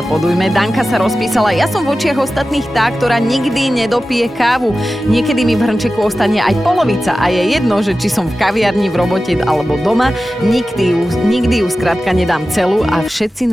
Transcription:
<<
  \new Staff \with { instrumentName = "Violin section" } { \time 3/4 \key cis \minor \tempo 4 = 84 gis''4 fis''4 dis''4 | cis''2~ cis''8 r8 | \key gis \minor gis''8 gis''8 gis''8 gis''8 gis''8 gis''8 | gis''8 gis''8 gis''8 gis''8 gis''8 gis''8 |
fis''8 fis''8 fis''8 fis''8 fis''8 fis''8 | fis''8 fis''8 fis''8 fis''8 fis''8 fis''8 | }
  \new Staff \with { instrumentName = "Violin section" } { \time 3/4 \key cis \minor <cis' gis'>4 <dis' b'>4 <dis' bis'>4 | <e' gis'>2~ <e' gis'>8 r8 | \key gis \minor <b' dis''>8 <b' dis''>8 <b' dis''>8 <b' dis''>8 <b' dis''>8 <b' dis''>8 | <b' dis''>8 <b' dis''>8 <b' dis''>8 <b' dis''>8 <b' dis''>8 <b' dis''>8 |
<b' dis''>8 <b' dis''>8 <b' dis''>8 <b' dis''>8 <b' dis''>8 <b' dis''>8 | <b' dis''>8 <b' dis''>8 <b' dis''>8 <b' dis''>8 <b' dis''>8 <b' dis''>8 | }
  \new Staff \with { instrumentName = "Viola section" } { \time 3/4 \key cis \minor << { cis'4 cis'8 b8 bis4 | cis'2~ cis'8 e'8 | \key gis \minor dis'4. gis'8 fis'8 e'8 | dis'2 r8 gis'8 |
fis'4. b'8 ais'8 gis'8 | fis'2 r8 dis'8 | } \\ { fis8 e8 fis4 gis8 fis8 | e2~ e8 r8 | r2. | r2. |
r2. | r2. | } >> }
  \new Staff \with { instrumentName = "French horn section" } { \time 3/4 \key cis \minor r2. | r2. | \key gis \minor <b gis'>8 r2 r8 | <b gis'>8 r2 r8 |
<b dis'>8 r2 r8 | <b dis'>8 r2 r8 | }
  \new Staff \with { instrumentName = "Cello section" } { \clef bass \time 3/4 \key cis \minor a,2 gis,4 | cis2~ cis8 r8 | \key gis \minor gis,8 gis,8 gis,8 gis,8 gis,8 gis,8 | b,8 b,8 b,8 b,8 b,8 b,8 |
b,8 b,8 b,8 b,8 b,8 b,8 | dis,8 dis,8 dis,8 dis,8 dis,8 dis,8 | }
  \new Staff \with { instrumentName = "Double bass section" } { \clef bass \time 3/4 \key cis \minor a,,4 r4 gis,,4 | cis,4 r2 | \key gis \minor gis,,8 gis,,8 gis,,8 gis,,8 gis,,8 gis,,8 | b,,8 b,,8 b,,8 b,,8 b,,8 b,,8 |
b,,8 b,,8 b,,8 b,,8 b,,8 b,,8 | dis,8 dis,8 dis,8 dis,8 dis,8 dis,8 | }
>>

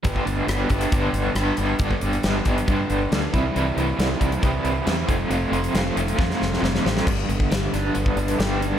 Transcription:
<<
  \new Staff \with { instrumentName = "Overdriven electric guitar" } { \time 4/4 \key g \mixolydian \tempo 4 = 137 <g, d g b d' g'>8 <g b d' g'>8 <g b d' g'>8 <g b d' g'>8 <g, d g b d' g'>4 <g b d' g'>8 <g b d' g'>8 | <g, d g b d' g'>8 <g b d' g'>8 <g b d' g'>8 <g b d' g'>8 <g, d g b d' g'>4 <g b d' g'>8 <c e g c' e'>8 | <c e g c' e'>8 <g c' e'>8 <e g c' e'>8 <g c' e'>8 <c e g c' e'>4 <e g c' e'>8 <f, c f a c' f'>8 | <f, c f a c' f'>8 <f a c' f'>8 <f a c' f'>8 <f a c' f'>8 <f, c f a c' f'>4 <f a c' f'>8 <f a c' f'>8 |
g,8 d8 g8 d'8 b8 d'8 g'8 d'8 | }
  \new Staff \with { instrumentName = "Fingered electric bass" } { \clef bass \time 4/4 \key g \mixolydian g,,8 g,,8 g,,8 g,,8 g,,8 g,,8 g,,8 g,,8 | g,,8 g,,8 g,,8 g,,8 g,8 g,,8 d,8 c,8 | c,8 c,8 c,8 c,8 c,8 c,8 e,8 f,,8 | f,,8 f,,8 f,,8 f,,8 f,8 f,,8 f,,8 a,,8 |
g,,8 g,,8 g,,8 g,,8 g,,8 g,,8 g,,4 | }
  \new DrumStaff \with { instrumentName = "Drums" } \drummode { \time 4/4 <hh bd>16 bd16 hh8 <hh ss>8 <hh bd>16 hh16 <hh bd>8 hh8 <hh ss>8 hh8 | <hh bd>16 bd16 hh16 hh16 <hh sn>8 <hh bd>16 hh16 <hh bd>8 hh8 <hh sn>8 <hh bd>8 | hh8 hh8 <hh sn>8 <hh bd>16 hh16 <hh bd>8 hh8 <hh sn>8 <hh bd>8 | hh8 hh16 hh16 <hh sn>8 hh16 hh16 <bd sn>16 sn16 sn16 sn16 sn16 sn16 sn16 sn16 |
<cymc bd>8 hh16 bd16 <hh sn>8 <hh sn>8 hh16 bd16 hh16 hh16 <hh sn>8 hh8 | }
>>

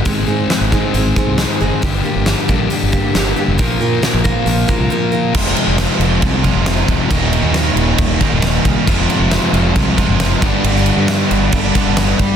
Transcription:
<<
  \new Staff \with { instrumentName = "Steel-string acoustic guitar" } { \time 4/4 \key f \dorian \tempo 4 = 136 <aes, ees aes c' ees' aes'>8 <aes c' ees' aes'>8 <aes c' ees' aes'>8 <aes, ees aes c' ees' aes'>8 <aes c' ees' aes'>8 <aes, ees aes c' ees' aes'>8 <aes c' ees' aes'>8 <aes c' ees' aes'>8 | <g, d g bes d' g'>8 <g bes d' g'>8 <g bes d' g'>8 <g, d g bes d' g'>8 <g bes d' g'>8 <g, d g bes d' g'>8 <g bes d' g'>8 <g bes d' g'>8 | <bes, f bes f' bes'>8 <bes f' bes'>8 <f bes f' bes'>8 <bes, f bes f' bes'>8 <f bes f' bes'>8 <bes, f bes f' bes'>8 <f bes f' bes'>8 <bes f' bes'>8 | r1 |
r1 | r1 | r1 | }
  \new Staff \with { instrumentName = "Distorted electric guitar" } { \clef bass \time 4/4 \key f \dorian <aes, ees aes c' ees' aes'>4. <aes, ees aes c' ees' aes'>2~ <aes, ees aes c' ees' aes'>8 | <g, d g bes d' g'>4. <g, d g bes d' g'>2~ <g, d g bes d' g'>8 | <bes, f bes f' bes'>4. <bes, f bes f' bes'>2~ <bes, f bes f' bes'>8 | <f, c f aes c' f'>1 |
<ees, bes, ees g bes ees'>1 | <f, c f aes c' f'>2.~ <f, c f aes c' f'>8 <g, d g b d' g'>8~ | <g, d g b d' g'>2.~ <g, d g b d' g'>8 r8 | }
  \new Staff \with { instrumentName = "Overdriven electric guitar" } { \clef bass \time 4/4 \key f \dorian r1 | r1 | r1 | <f, c f aes c' f'>2~ <f, c f aes c' f'>8 <f, c f aes c' f'>8 <f, c f aes c' f'>4 |
<ees, bes, ees g bes ees'>2~ <ees, bes, ees g bes ees'>8 <ees, bes, ees g bes ees'>8 <ees, bes, ees g bes ees'>4 | <f, c f aes c' f'>2~ <f, c f aes c' f'>8 <f, c f aes c' f'>8 <f, c f aes c' f'>8 <g, d g b d' g'>8~ | <g, d g b d' g'>2 <g, d g b d' g'>8 <g, d g b d' g'>4 r8 | }
  \new Staff \with { instrumentName = "Fingered electric bass" } { \clef bass \time 4/4 \key f \dorian aes,,8 aes,8 r16 aes,,8 r16 aes,,8 r16 c,8 r16 fis,,16 r16 | g,,8 r16 g,,8 r16 bes,,8 r16 g,,8 r16 g,,8 r16 f,,16 | bes,,8 bes,8 r16 bes,,8 r16 bes,,8 r16 c,16 r4 | f,,8 r16 f,,8 r16 f,,8 c,8. f,,8. d,,16 r16 |
ees,,8. ees,8. ees,,8 ees,,8 r16 ees,,8. c,16 r16 | f,,8 r16 f,,8 r16 f,,8 c,8. fis,,8. g,,16 r16 | g,,8. g,8. g,,8 g,,8 r16 g,,8. g,,16 r16 | }
  \new DrumStaff \with { instrumentName = "Drums" } \drummode { \time 4/4 <hho bd>4 <hho sn>8 bd8 hho8 bd8 <hho sn>4 | <hho bd>4 <hho sn>8 bd8 hho8 bd8 <hho sn>4 | <hho bd>4 <hho sn>8 bd8 hho8 bd8 r4 | <cymc bd>16 sn16 cymc8 <cymc sn>8 cymc8 <cymc bd>8 <cymc bd>8 <cymc sn>8 <cymc bd>8 |
<cymc bd>8 cymc8 <cymc sn>8 cymc8 <cymc bd>8 <cymc bd>8 <cymc sn>8 <cymc bd>8 | <cymc bd>8 cymc8 <cymc sn>8 cymc8 <cymc bd>8 <cymc bd>8 <cymc sn>8 <cymc bd>8 | cymc16 sn16 cymc8 <cymc sn>8 cymc8 <cymc bd>8 <cymc bd>8 <cymc sn>8 <cymc bd>8 | }
>>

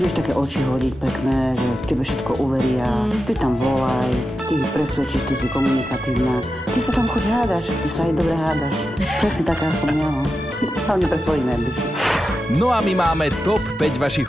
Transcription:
<<
  \new Staff \with { instrumentName = "Tonewheel organ" } { \time 4/4 \key a \major \tempo 4 = 118 r1 | r1 | r8 a'4 b'8 cis''8 e''4 cis''8 | cis''8 b'8 a'8 a'2 r8 |
r8 b'4 cis''8 d''8 f''4 d''8 | d''8 b'8 a'8 a'2 d''8 | cis''8 cis''4 a'8 b'4 r8 cis''8 | }
  \new Staff \with { instrumentName = "Clean electric guitar" } { \time 4/4 \key a \major r4 <cis' e' a' cis''>8 r4. <cis' e' a' cis''>8 r8 | r4 <cis' e' a' cis''>8 r4. <cis' e' a' cis''>8 r8 | r4 <cis' e' a' cis''>8 r4. <cis' e' a' cis''>8 r8 | r4 <cis' e' a' cis''>8 r4. <cis' e' a' cis''>8 r8 |
r4 <d' f' a' d''>8 r4. <d' f' a' d''>8 r8 | r4 <d' f' a' d''>8 r4. <d' f' a' d''>8 r8 | r4 <cis' e' a' cis''>8 r4. <cis' e' a' cis''>8 r8 | }
  \new Staff \with { instrumentName = "Upright piano" } { \time 4/4 \key a \major << { r1 | r2 r8 <fis'' gis''>16 e''16 fis''16 <cis'' e''>8. | r1 | r1 |
r1 | r1 | r1 | } \\ { <a cis' e' a'>8 r8 <a cis' e' a'>8 r8 <a cis' e' a'>8 r8 <a cis' e' b'>8 r8 | <a cis' e' a'>8 r8 <a cis' e' a'>8 r2 <a cis' e' a'>8 | <a cis' e' a'>8 r8 <a cis' e' a'>8 r8 <a cis' e' a'>8 r8 <a cis' e' a'>8 r8 | <a cis' e' a'>8 r8 <a cis' e' a'>8 r8 <a cis' e' a'>8 r8 <a cis' e' a'>8 <a d' f' a'>8~ |
<a d' f' a'>8 r8 <a d' f' a'>8 r8 <a d' f' a'>8 r8 <a d' f' a'>8 r8 | <a d' f' a'>8 r8 <a d' f' a'>8 r8 <a d' f' a'>8 r8 <a d' f' a'>8 r8 | <a cis' e' a'>8 r8 <a cis' e' a'>8 r8 <a cis' e' a'>8 r8 <a cis' e' b'>8 r8 | } >> }
  \new Staff \with { instrumentName = "Fingered electric bass" } { \clef bass \time 4/4 \key a \major a,,8 e,8 a,,8 cis,4 gis,,8 fis,,8 gis,,8 | a,,8 e,8 a,,8 cis,4 gis,,8 gis,,8 a,,8 | a,,8 e,8. r16 a,,16 cis,8. gis,,8 fis,,8 gis,,8 | a,,8 e,8 a,,8 cis,4 a,,8 cis,8 d,8~ |
d,8 d,8 a,8 d,4 f,8 b,,8 cis,8 | d,8 a,8 d,8 f,4 d,8 d8 a,,8 | a,,8 e,8 a,,8 cis,8 e,8 a,8 fis,,8 gis,,8 | }
  \new DrumStaff \with { instrumentName = "Drums" } \drummode { \time 4/4 <hh bd sn>8 hh16 hh16 <hh sn>8 <hh bd>8 <hh sn>8 <hh bd>8 <hh sn>8 <hh bd>8 | <hh bd sn>8 hh8 <hh sn>8 <hh bd>8 <hh sn>8 <hh bd>8 sn16 sn16 sn16 sn16 | <hh bd sn>8 hh8 <hh sn>8 <hh bd>16 sn16 <hh bd sn>8 <hh bd>16 hh16 <hh sn>8 hh8 | <hh bd sn>8 hh8 <hh sn>16 hh16 <hh bd>16 sn16 <hh bd sn>8 <hh bd>16 hh16 <hh sn>8 hh8 |
<hh bd sn>8 hh8 <hh sn>8 <hh bd>8 <hh bd sn>8 <hh bd>16 hh16 <hh sn>8 hh8 | <hh bd sn>8 hh8 <hh sn>8 <hh bd>8 <hh bd sn>8 <hh bd>8 <hh sn>8 hh8 | <hh bd sn>8 hh8 <hh sn>16 hh16 <hh bd>8 <hh bd sn>8 <hh bd>8 <hh sn>8 hh8 | }
>>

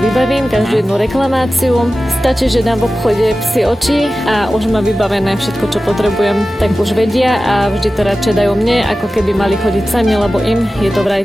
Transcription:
<<
  \new Staff \with { instrumentName = "Cuban tres" } { \time 4/4 \key bes \lydian \tempo 4 = 174 f'4 a'8 f''4 bes'4 a'8 | r8 a'8 f''8 a'8 f'8 a'4 f''8 | f'4 bes'8 f'4 a'4 f'8~ | f'8 a'8 f''8 a'8 f'8 a'4 f''8 |
f'4 bes'8 f'4 a'4 f'8~ | f'8 a'8 f''8 a'8 f'8 a'4 f''8 | f'4 bes'8 f'4 a'4 f'8~ | f'8 a'8 f''8 a'8 f'8 a'4 f''8 | }
  \new Staff \with { instrumentName = "Trumpet" } { \time 4/4 \key bes \lydian f'2. r4 | r4 d'8 e'4. r4 | g'8 a'4. r4 bes'8 a'8~ | a'4 r2 bes8 des'8 |
d'8 e'8 g'8 a'2~ a'8 | r4 c''8 bes'8 a'4 g'8 f'8 | r4 e''8 d''8 c''4 bes'8 a'8 | r4 g''8 f''8 e''4 d''8 c''8 | }
  \new Staff \with { instrumentName = "Steel-string acoustic guitar" } { \time 4/4 \key bes \lydian <f a d' f'>8 <a f'>8 <f a d' f'>8 <a d' f'>8 r4 <f a d' f'>8 <a d' f'>8 | <c e a c' f'>8 <a c' f'>8 <c e a c' f'>8 <a c' f'>8 r4 <c e a c' f'>8 <a c' f'>8 | <f a d' f'>8 <a d' f'>8 <f a d' f'>8 <a d' f'>8 r4 <f a d' f'>8 <a d' f'>8 | <d a c' f'>8 <a c' f'>8 <d a c' f'>8 <a c' f'>8 r4 <d a c' f'>8 <a c' f'>8 |
<f a d' f'>8 <a d' f'>8 <f a d' f'>8 <a d' f'>8 r4 <f a d' f'>8 <a d' f'>8 | <c e a c' f'>8 <a c' f'>8 <c e a c' f'>8 <a c' f'>8 r4 <c e a c' f'>8 <a c' f'>8 | <f a d' f'>8 <a d' f'>8 <f a d' f'>8 <a d' f'>8 r4 <f a d' f'>8 <a d' f'>8 | <d a c' f'>8 <a c' f'>8 <d a c' f'>8 <a c' f'>8 r4 <d a c' f'>8 <a c' f'>8 | }
  \new Staff \with { instrumentName = "Upright bass" } { \clef bass \time 4/4 \key bes \lydian bes,,4. bes,4. f,4~ | f,4. c,4. bes,,4~ | bes,,4. bes,4 e,8 d,4~ | d,4. a,,4. bes,,4~ |
bes,,4. f,4. f,4~ | f,4. c,4. bes,,4~ | bes,,4. f,4 e,8 d,4~ | d,4. a,,4. bes,,4 | }
>>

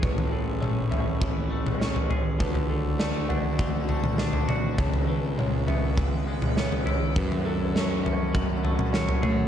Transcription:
<<
  \new Staff \with { instrumentName = "Felt piano" } { \time 4/4 \key a \major \tempo 4 = 101 b'8 a'8 cis''8 e''4 r8 cis''8 cis''8 | b'8 a'8 d''8 fis''4 r8 d''8 d''8 | cis''8 b'8 cis''8 e''4 r8 cis''8 cis''8 | b'8 a'8 cis''8 e''4 r8 cis''8 cis''8 | }
  \new Staff \with { instrumentName = "Ambient pad" } { \time 4/4 \key a \major << { <a gis' b' cis''>1 | <d fis' a' a''>1 | <cis gis' b' e''>1 | <fis gis' a' fis''>1 | } \\ { e'1 | d'1 | cis'1~ | cis'1 | } >> }
  \new Staff \with { instrumentName = "Cello" } { \time 4/4 \key a \major r1 | r1 | r1 | r2. r8 a8 | }
  \new Staff \with { instrumentName = "Clean electric guitar" } { \time 4/4 \key a \major a,8 e8 a8 cis'8 e8 a8 cis'8 gis'8 | d8 d8 a8 d'8 d8 a8 d'8 fis'8 | cis8 e8 gis8 b8 e8 gis8 b8 e'8 | fis,8 fis8 a8 cis'8 fis8 a8 cis'8 gis'8 | }
  \new Staff \with { instrumentName = "Picked electric bass" } { \clef bass \time 4/4 \key a \major a,,1 | d,1 | cis,1 | fis,1 | }
  \new DrumStaff \with { instrumentName = "Drums" } \drummode { \time 4/4 <bd tomfh>16 tomfh8. toml8 tomfh8 <bd tomfh>8. <tomfh toml>16 sn16 tomfh16 tomfh8 | <bd tomfh>16 tomfh8. sn8 tomfh8 <bd tomfh>8 tomfh16 <tomfh toml>16 sn16 tomfh16 <tomfh toml>8 | <bd tomfh>16 tomfh8. toml8 tomfh8 <bd tomfh>8. <tomfh toml>16 sn16 tomfh16 tomfh8 | <bd tomfh>16 tomfh8. sn8 tomfh8 <bd tomfh>8 tomfh16 <tomfh toml>16 sn16 tomfh16 <tomfh toml>8 | }
>>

